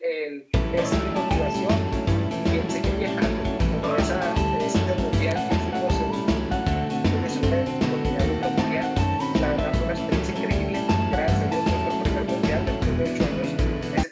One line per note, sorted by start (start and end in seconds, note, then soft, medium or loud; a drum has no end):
0.54 0.69 A1 medium
0.54 0.75 A2 medium
0.54 0.77 A2 medium
0.54 0.77 E3 medium
0.54 0.75 E3 medium
0.54 0.78 G3 medium
0.54 0.77 C#4 medium
0.54 0.76 E4 medium
0.54 0.75 A4 medium
0.54 kick loud
0.54 closed hi-hat medium
0.76 0.91 A2 medium
0.76 0.91 E3 medium
0.76 0.92 G3 soft
0.76 0.92 C#4 soft
0.76 0.92 E4 soft
0.76 0.92 A4 medium
0.76 0.92 C#5 medium
0.76 0.90 E5 medium
0.76 muted upright bass stroke medium
0.76 closed hi-hat medium
0.92 1.08 C#2 medium
0.92 1.15 A2 medium
0.92 1.13 A2 medium
0.92 1.15 E3 medium
0.92 1.13 F#3 medium
0.92 1.16 G3 medium
0.92 1.16 C#4 medium
0.92 1.15 E4 medium
0.92 1.14 A4 medium
0.92 1.15 E5 medium
0.92 1.15 G5 medium
0.92 snare medium
0.92 closed hi-hat medium
1.15 1.29 A2 medium
1.15 1.29 F#3 medium
1.15 1.29 G3 soft
1.15 1.30 C#4 soft
1.15 1.31 E4 medium
1.15 1.30 A4 medium
1.15 1.29 C#5 medium
1.15 1.29 A5 medium
1.15 muted upright bass stroke medium
1.15 closed hi-hat medium
1.30 1.46 D2 medium
1.30 1.51 A2 medium
1.30 1.54 G3 medium
1.30 1.52 G3 medium
1.30 1.54 C#4 medium
1.30 1.54 E4 medium
1.30 1.53 A4 medium
1.30 2.05 A5 loud
1.30 kick loud
1.30 snare soft
1.30 closed hi-hat loud
1.54 1.67 A2 medium
1.54 1.67 G3 medium
1.54 1.69 G3 soft
1.54 1.69 C#4 medium
1.54 1.69 E4 soft
1.54 1.69 A4 medium
1.54 muted upright bass stroke medium
1.54 closed hi-hat medium
1.68 1.85 F#2 medium
1.68 1.89 A2 medium
1.68 1.92 A2 medium
1.68 1.92 E3 medium
1.68 1.90 F#3 medium
1.68 1.92 G3 medium
1.68 1.93 C#4 medium
1.68 1.92 E4 medium
1.68 1.91 A4 loud
1.68 snare loud
1.68 closed hi-hat medium
1.92 2.05 A2 medium
1.92 2.05 F#3 medium
1.92 2.06 G3 medium
1.92 2.07 C#4 medium
1.92 2.07 E4 medium
1.92 2.07 A4 medium
1.92 kick medium
1.92 closed hi-hat medium
2.07 2.23 G2 medium
2.07 2.30 A2 medium
2.07 2.28 A2 medium
2.07 2.28 E3 loud
2.07 2.30 E3 medium
2.07 2.30 G3 medium
2.07 2.31 C#4 medium
2.07 2.31 E4 medium
2.07 2.29 A4 medium
2.07 kick loud
2.07 closed hi-hat medium
2.30 2.43 A2 medium
2.30 2.44 E3 medium
2.30 2.45 G3 soft
2.30 2.46 C#4 medium
2.30 2.46 E4 medium
2.30 2.45 A4 medium
2.30 muted upright bass stroke medium
2.30 closed hi-hat medium
2.45 2.61 E2 medium
2.45 2.66 A2 medium
2.45 2.69 A2 medium
2.45 2.69 E3 loud
2.45 2.66 F#3 medium
2.45 2.69 G3 loud
2.45 2.69 C#4 medium
2.45 2.69 E4 loud
2.45 2.68 A4 medium
2.45 snare loud
2.45 closed hi-hat medium
2.69 2.82 A2 medium
2.69 2.82 F#3 medium
2.69 2.82 G3 soft
2.69 2.83 C#4 medium
2.69 2.84 E4 medium
2.69 2.84 A4 medium
2.69 muted upright bass stroke medium
2.69 closed hi-hat medium
2.83 2.99 C#2 medium
2.83 3.04 A2 medium
2.83 3.04 G3 loud
2.83 3.07 G3 medium
2.83 3.07 C#4 medium
2.83 3.06 E4 medium
2.83 3.05 A4 medium
2.83 kick loud
2.83 closed hi-hat medium
3.06 3.20 A2 medium
3.06 3.20 G3 medium
3.06 3.21 G3 medium
3.06 3.21 C#4 medium
3.06 3.22 E4 medium
3.06 3.21 A4 medium
3.06 muted upright bass stroke medium
3.06 closed hi-hat medium
3.21 3.37 A1 medium
3.21 3.42 A2 medium
3.21 3.45 A2 medium
3.21 3.45 E3 loud
3.21 3.43 F#3 medium
3.21 3.45 G3 medium
3.21 3.45 C#4 medium
3.21 3.45 E4 medium
3.21 3.44 A4 loud
3.21 snare loud
3.21 closed hi-hat medium
3.44 3.58 A2 medium
3.44 3.58 F#3 loud
3.44 3.59 G3 medium
3.44 3.60 C#4 medium
3.44 3.60 E4 medium
3.44 3.60 A4 medium
3.44 kick medium
3.44 closed hi-hat medium
3.59 3.76 A1 medium
3.59 3.80 A2 medium
3.59 3.83 A2 medium
3.59 3.80 E3 loud
3.59 3.83 E3 medium
3.59 3.83 G3 medium
3.59 3.83 C#4 medium
3.59 3.83 E4 medium
3.59 3.82 A4 loud
3.59 kick loud
3.59 closed hi-hat medium
3.82 3.96 A2 medium
3.82 3.96 E3 medium
3.82 3.99 G3 soft
3.82 3.99 C#4 soft
3.82 3.98 E4 medium
3.82 3.98 A4 medium
3.82 3.98 C#5 medium
3.82 3.97 E5 medium
3.82 muted upright bass stroke medium
3.82 closed hi-hat medium
3.97 4.14 C#2 medium
3.97 4.19 A2 medium
3.97 4.22 A2 medium
3.97 4.22 E3 medium
3.97 4.19 F#3 medium
3.97 4.22 G3 medium
3.97 4.22 C#4 medium
3.97 4.22 E4 medium
3.97 4.20 A4 medium
3.97 4.20 E5 medium
3.97 4.21 G5 medium
3.97 snare loud
3.97 closed hi-hat medium
4.21 4.34 A2 medium
4.21 4.35 F#3 medium
4.21 4.36 G3 soft
4.21 4.37 C#4 soft
4.21 4.37 E4 medium
4.21 4.36 A4 medium
4.21 4.35 C#5 medium
4.21 4.35 A5 medium
4.21 muted upright bass stroke medium
4.21 closed hi-hat medium
4.36 4.52 D2 loud
4.36 4.57 A2 medium
4.36 4.57 G3 loud
4.36 4.60 G3 medium
4.36 4.60 C#4 medium
4.36 4.60 E4 medium
4.36 4.59 A4 medium
4.36 5.10 A5 loud
4.36 kick loud
4.36 closed hi-hat medium
4.59 4.73 A2 medium
4.59 4.73 G3 medium
4.59 4.74 G3 soft
4.59 4.74 C#4 medium
4.59 4.75 E4 medium
4.59 4.75 A4 medium
4.59 muted upright bass stroke medium
4.59 closed hi-hat medium
4.74 4.90 F#2 medium
4.74 4.95 A2 medium
4.74 4.98 A2 medium
4.74 4.98 E3 medium
4.74 4.96 F#3 medium
4.74 4.98 G3 medium
4.74 4.98 C#4 medium
4.74 4.98 E4 medium
4.74 4.97 A4 loud
4.74 snare loud
4.74 closed hi-hat medium
4.98 5.11 A2 medium
4.98 5.11 F#3 medium
4.98 5.12 G3 medium
4.98 5.13 C#4 medium
4.98 5.13 E4 medium
4.98 5.13 A4 medium
4.98 kick medium
4.98 closed hi-hat medium
5.13 5.28 G2 medium
5.13 5.34 A2 medium
5.13 5.36 A2 medium
5.13 5.34 E3 loud
5.13 5.36 E3 medium
5.13 5.36 G3 medium
5.13 5.36 C#4 medium
5.13 5.35 E4 medium
5.13 5.34 A4 medium
5.13 kick loud
5.13 closed hi-hat loud
5.35 5.49 A2 medium
5.35 5.50 E3 medium
5.35 5.50 G3 soft
5.35 5.50 C#4 soft
5.35 5.51 E4 medium
5.35 5.51 A4 medium
5.35 5.50 F#5 loud
5.35 muted upright bass stroke medium
5.35 closed hi-hat medium
5.50 5.67 E2 loud
5.50 5.72 A2 medium
5.50 5.74 A2 medium
5.50 5.74 E3 medium
5.50 5.72 F#3 medium
5.50 5.75 G3 medium
5.50 5.74 C#4 medium
5.50 5.74 E4 medium
5.50 5.73 A4 medium
5.50 5.72 A5 medium
5.50 snare medium
5.50 closed hi-hat medium
5.73 5.87 A2 medium
5.73 5.88 F#3 medium
5.73 5.88 G3 medium
5.73 5.88 C#4 soft
5.73 5.89 E4 soft
5.73 5.89 A4 medium
5.73 5.88 F#5 medium
5.73 muted upright bass stroke medium
5.73 closed hi-hat medium
5.89 6.05 C#2 medium
5.89 6.10 A2 medium
5.89 6.12 G3 medium
5.89 6.10 G3 medium
5.89 6.13 C#4 medium
5.89 6.12 E4 medium
5.89 6.11 A4 medium
5.89 6.12 A5 medium
5.89 kick loud
5.89 closed hi-hat medium
6.12 6.26 A2 medium
6.12 6.26 G3 medium
6.12 6.26 G3 soft
6.12 6.27 C#4 medium
6.12 6.27 E4 medium
6.12 6.27 A4 medium
6.12 6.50 B5 medium
6.12 closed hi-hat medium
6.27 6.44 C#2 medium
6.27 6.51 A2 medium
6.27 6.49 A2 medium
6.27 6.51 E3 medium
6.27 6.49 F#3 medium
6.27 6.51 G3 medium
6.27 6.51 C#4 medium
6.27 6.51 E4 medium
6.27 6.50 A4 medium
6.27 snare loud
6.27 closed hi-hat medium
6.51 6.65 A2 medium
6.51 6.65 F#3 medium
6.51 6.66 G3 soft
6.51 6.66 C#4 soft
6.51 6.66 E4 soft
6.51 6.66 A4 medium
6.51 7.63 F#5 medium
6.51 muted upright bass stroke medium
6.51 kick medium
6.51 closed hi-hat medium
6.66 6.82 D2 medium
6.66 6.89 D3 medium
6.66 6.87 D3 medium
6.66 6.89 A3 medium
6.66 6.88 A3 loud
6.66 6.90 C4 medium
6.66 6.89 F#4 medium
6.66 6.88 A4 medium
6.66 kick loud
6.66 closed hi-hat medium
6.89 7.03 D3 medium
6.89 7.03 A3 medium
6.89 7.04 C4 soft
6.89 7.05 F#4 soft
6.89 7.04 A4 medium
6.89 muted upright bass stroke medium
6.89 closed hi-hat medium
7.04 7.19 F#2 medium
7.04 7.25 D3 medium
7.04 7.28 D3 loud
7.04 7.28 A3 medium
7.04 7.26 B3 medium
7.04 7.28 C4 medium
7.04 7.29 F#4 medium
7.04 7.27 A4 loud
7.04 snare loud
7.04 closed hi-hat medium
7.28 7.41 D3 medium
7.28 7.41 B3 medium
7.28 7.43 C4 soft
7.28 7.44 F#4 medium
7.28 7.43 A4 medium
7.28 closed hi-hat medium
7.43 7.58 G2 medium
7.43 7.64 D3 medium
7.43 7.67 A3 medium
7.43 7.64 C4 loud
7.43 7.67 C4 medium
7.43 7.67 F#4 medium
7.43 7.66 A4 medium
7.43 kick loud
7.43 closed hi-hat medium
7.66 7.80 D3 medium
7.66 7.80 C4 medium
7.66 7.81 C4 medium
7.66 7.81 F#4 medium
7.66 7.82 A4 medium
7.66 muted upright bass stroke medium
7.66 closed hi-hat medium
7.81 7.96 B2 medium
7.81 8.05 D3 loud
7.81 8.02 D3 medium
7.81 8.05 A3 medium
7.81 8.03 B3 medium
7.81 8.05 C4 loud
7.81 8.04 F#4 loud
7.81 8.03 A4 loud
7.81 snare loud
7.81 closed hi-hat medium
8.04 8.18 D3 medium
8.04 8.18 B3 medium
8.04 8.19 C4 medium
8.04 8.19 F#4 medium
8.04 8.20 A4 medium
8.04 muted upright bass stroke medium
8.04 kick medium
8.04 closed hi-hat medium
8.19 8.35 D#2 medium
8.19 8.41 D#3 medium
8.19 8.43 D#3 medium
8.19 8.43 A3 medium
8.19 8.41 A#3 medium
8.19 8.43 C4 medium
8.19 8.42 F#4 medium
8.19 8.41 A4 loud
8.19 kick loud
8.19 closed hi-hat medium
8.42 8.56 D#3 medium
8.42 8.57 A#3 medium
8.42 8.57 C4 soft
8.42 8.57 F#4 soft
8.42 8.57 A4 medium
8.42 8.59 F#5 loud
8.42 muted upright bass stroke medium
8.42 closed hi-hat medium
8.57 8.73 A2 medium
8.57 8.81 D#3 medium
8.57 8.79 D#3 medium
8.57 8.81 A3 medium
8.57 8.81 C4 medium
8.57 8.79 C4 medium
8.57 8.81 F#4 medium
8.57 8.80 A4 medium
8.57 8.81 A5 medium
8.57 snare loud
8.57 closed hi-hat medium
8.81 8.94 D#3 medium
8.81 8.95 C4 medium
8.81 8.95 C4 soft
8.81 8.96 F#4 soft
8.81 8.96 A4 medium
8.81 8.97 F#5 medium
8.81 muted upright bass stroke medium
8.81 closed hi-hat medium
8.95 9.12 F#2 loud
8.95 9.17 D#3 medium
8.95 9.19 A3 medium
8.95 9.20 C4 medium
8.95 9.18 C#4 loud
8.95 9.19 F#4 medium
8.95 9.18 A4 medium
8.95 9.21 A5 medium
8.95 kick loud
8.95 snare soft
8.95 closed hi-hat medium
9.19 9.34 D#3 medium
9.19 9.34 C4 soft
9.19 9.34 C#4 medium
9.19 9.34 F#4 soft
9.19 9.34 A4 medium
9.19 9.58 B5 loud
9.19 closed hi-hat medium
9.33 9.51 B1 loud
9.33 9.58 D#3 medium
9.33 9.56 D#3 medium
9.33 9.58 A3 medium
9.33 9.59 C4 medium
9.33 9.56 C4 medium
9.33 9.57 F#4 loud
9.33 9.56 A4 medium
9.33 snare loud
9.33 closed hi-hat medium
9.57 9.72 D#3 medium
9.57 9.72 C4 loud
9.57 9.72 C4 soft
9.57 9.73 F#4 medium
9.57 9.72 A4 medium
9.57 10.71 E5 loud
9.57 muted upright bass stroke medium
9.57 kick medium
9.57 closed hi-hat medium
9.72 9.89 A1 loud
9.72 9.96 A2 medium
9.72 9.95 A2 medium
9.72 9.96 E3 medium
9.72 9.95 E3 medium
9.72 9.96 G3 medium
9.72 9.95 C#4 medium
9.72 9.95 E4 medium
9.72 9.94 A4 medium
9.72 kick loud
9.72 closed hi-hat medium
9.95 10.10 A2 medium
9.95 10.11 E3 medium
9.95 10.11 G3 soft
9.95 10.11 C#4 soft
9.95 10.11 E4 medium
9.95 10.11 A4 medium
9.95 muted upright bass stroke medium
9.95 closed hi-hat medium
10.11 10.28 C#2 medium
10.11 10.35 A2 medium
10.11 10.33 A2 medium
10.11 10.35 E3 loud
10.11 10.33 F#3 medium
10.11 10.35 G3 loud
10.11 10.36 C#4 loud
10.11 10.35 E4 medium
10.11 10.34 A4 loud
10.11 snare loud
10.11 closed hi-hat medium
10.35 10.49 A2 medium
10.35 10.49 F#3 medium
10.35 10.48 G3 soft
10.35 10.49 C#4 medium
10.35 10.50 E4 medium
10.35 10.50 A4 medium
10.35 muted upright bass stroke medium
10.35 closed hi-hat medium
10.49 10.66 D2 medium
10.49 10.71 A2 medium
10.49 10.73 G3 medium
10.49 10.72 G3 loud
10.49 10.74 C#4 medium
10.49 10.73 E4 medium
10.49 10.72 A4 medium
10.49 kick loud
10.49 closed hi-hat medium
10.74 10.87 A2 medium
10.74 10.88 G3 medium
10.74 10.89 C#4 medium
10.74 10.89 E4 medium
10.74 10.89 A4 medium
10.74 muted upright bass stroke medium
10.74 closed hi-hat medium
10.89 11.05 F#2 medium
10.89 11.13 A2 medium
10.89 11.10 A2 medium
10.89 11.13 E3 medium
10.89 11.11 F#3 medium
10.89 11.13 G3 medium
10.89 11.13 C#4 medium
10.89 11.12 E4 loud
10.89 11.11 A4 medium
10.89 11.12 A5 medium
10.89 snare loud
10.89 closed hi-hat medium
11.12 11.26 A2 medium
11.12 11.26 F#3 medium
11.12 11.27 G3 soft
11.12 11.27 C#4 soft
11.12 11.27 E4 medium
11.12 11.27 A4 medium
11.12 11.51 F#5 loud
11.12 kick medium
11.12 closed hi-hat medium
11.27 11.44 G2 medium
11.27 11.51 A2 medium
11.27 11.49 A2 medium
11.27 11.51 E3 medium
11.27 11.49 E3 loud
11.27 11.52 G3 medium
11.27 11.51 C#4 medium
11.27 11.50 E4 medium
11.27 11.49 A4 medium
11.27 kick loud
11.27 closed hi-hat medium
11.51 11.65 A2 medium
11.51 11.65 E3 medium
11.51 11.65 G3 soft
11.51 11.65 C#4 medium
11.51 11.66 E4 soft
11.51 11.66 A4 soft
11.51 11.65 A5 medium
11.51 muted upright bass stroke medium
11.51 closed hi-hat medium
11.65 11.83 E2 medium
11.65 11.89 A2 medium
11.65 11.88 A2 medium
11.65 11.89 E3 medium
11.65 11.88 F#3 medium
11.65 11.90 G3 medium
11.65 11.90 C#4 medium
11.65 11.90 E4 medium
11.65 11.89 A4 medium
11.65 12.41 A5 loud
11.65 snare medium
11.65 closed hi-hat medium
11.90 12.03 A2 medium
11.90 12.04 F#3 medium
11.90 12.03 G3 soft
11.90 12.04 C#4 soft
11.90 12.05 E4 medium
11.90 12.05 A4 medium
11.90 muted upright bass stroke medium
11.90 closed hi-hat medium
12.04 12.21 C#2 loud
12.04 12.26 A2 medium
12.04 12.28 G3 medium
12.04 12.26 G3 medium
12.04 12.28 C#4 medium
12.04 12.27 E4 medium
12.04 12.27 A4 medium
12.04 kick loud
12.04 snare soft
12.04 closed hi-hat medium
12.28 12.42 A2 medium
12.28 12.42 G3 medium
12.28 12.43 G3 medium
12.28 12.43 C#4 medium
12.28 12.43 E4 medium
12.28 12.43 A4 medium
12.28 muted upright bass stroke medium
12.28 closed hi-hat medium
12.43 12.60 F#1 medium
12.43 12.67 A2 medium
12.43 12.64 A2 medium
12.43 12.67 E3 loud
12.43 12.65 F#3 medium
12.43 12.67 G3 medium
12.43 12.67 C#4 loud
12.43 12.66 E4 loud
12.43 12.65 A4 loud
12.43 snare loud
12.43 closed hi-hat medium
12.66 12.80 A2 medium
12.66 12.81 F#3 medium
12.66 12.81 G3 soft
12.66 12.81 C#4 medium
12.66 12.81 E4 medium
12.66 12.82 A4 medium
12.66 kick medium
12.66 closed hi-hat medium
12.81 12.97 E1 medium
12.81 13.03 E2 medium
12.81 13.03 B2 medium
12.81 13.05 E3 medium
12.81 13.05 G#3 medium
12.81 13.05 D4 medium
12.81 13.04 E4 medium
12.81 13.03 B4 medium
12.81 kick loud
12.81 closed hi-hat medium
13.04 13.18 E2 medium
13.04 13.19 B2 medium
13.04 13.19 D4 medium
13.04 13.20 E4 medium
13.04 13.20 B4 medium
13.04 muted upright bass stroke medium
13.04 closed hi-hat medium
13.20 13.36 G#1 medium
13.20 13.41 E2 medium
13.20 13.42 C#3 medium
13.20 13.44 E3 medium
13.20 13.44 G#3 medium
13.20 13.44 D4 medium
13.20 13.44 E4 loud
13.20 13.42 B4 loud
13.20 snare loud
13.20 closed hi-hat medium
13.43 13.57 E2 medium
13.43 13.58 C#3 medium
13.43 13.58 D4 medium
13.43 13.58 E4 medium
13.43 13.59 B4 medium
13.43 closed hi-hat medium
13.58 13.75 A1 loud
13.58 13.80 E2 medium
13.58 13.80 D3 medium
13.58 13.82 G#3 medium
13.58 13.82 D4 medium
13.58 13.81 E4 medium
13.58 13.80 B4 medium
13.58 kick loud
13.58 closed hi-hat medium
13.81 13.96 E2 medium
13.81 13.96 D3 medium
13.81 13.96 D4 medium
13.81 13.97 E4 medium
13.81 13.97 B4 medium
13.81 muted upright bass stroke medium
13.81 closed hi-hat medium
13.97 14.03 C#2 medium
13.97 14.03 E2 medium
13.97 14.03 C#3 medium
13.97 14.03 E3 medium
13.97 14.03 G#3 medium
13.97 14.03 D4 medium
13.97 14.03 E4 medium
13.97 14.03 B4 medium
13.97 14.03 G5 medium
13.97 snare loud
13.97 closed hi-hat medium